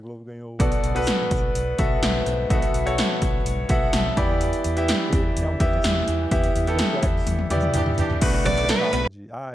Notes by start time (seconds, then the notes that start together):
0.59 B1 B2 B3 F#4 A4 D5, kick, closed hi-hat
0.72 closed hi-hat
0.83 B1, closed hi-hat
0.95 B3 F#4 A4 B4, closed hi-hat
1.07 snare, closed hi-hat
1.31 B1, kick, closed hi-hat
1.55 B1, closed hi-hat
1.78 B1 B3 F#4 A4 E5, kick, closed hi-hat
2.02 B1, snare, closed hi-hat
2.26 B1, closed hi-hat
2.50 B1 B2 B3 F#4 A4 E5, kick, closed hi-hat
2.62 closed hi-hat
2.74 B1, closed hi-hat
2.85 B3 F#4 A4 C#5, closed hi-hat
2.98 snare, closed hi-hat
3.22 B1, kick, closed hi-hat
3.45 B1, closed hi-hat
3.69 B1 B3 F#4 A4 E5 F#5, kick, closed hi-hat
3.93 B1 A5, snare, closed hi-hat
4.16 E2 E3 B3 E4 G4 D5 B5, kick, closed hi-hat
4.41 closed hi-hat
4.53 closed hi-hat
4.64 E2, closed hi-hat
4.76 B3 E4 G4 E5, closed hi-hat
4.88 snare, closed hi-hat
5.13 E2, kick, closed hi-hat
5.37 E2, closed hi-hat
5.60 E2 B3 E4 G4 E5, kick, closed hi-hat
5.84 E2, snare, closed hi-hat
6.08 E2 E3, closed hi-hat
6.31 E2 B3 E4 G4 E5, kick, closed hi-hat
6.44 closed hi-hat
6.55 E2, closed hi-hat
6.67 B3 E4 G4 A4, closed hi-hat
6.79 snare, closed hi-hat
7.03 E2, kick, closed hi-hat
7.26 E2, closed hi-hat, high tom
7.39 high tom
7.50 E2 B3 E4 G4 D5, closed hi-hat, mid tom
7.62 mid tom
7.74 E2 E3 D4 G4, closed hi-hat, mid tom
7.86 mid tom
7.98 E2 E3 D4 G4, closed hi-hat, floor tom
8.10 floor tom
8.21 B1 B2 A3 D4 F#4 B4, kick, closed hi-hat, crash
8.34 muted clean electric guitar stroke
8.45 B1 F#3 D5, closed hi-hat
8.57 A3, closed hi-hat
8.69 B4, muted clean electric guitar stroke, snare, closed hi-hat
8.93 B1 B3, closed hi-hat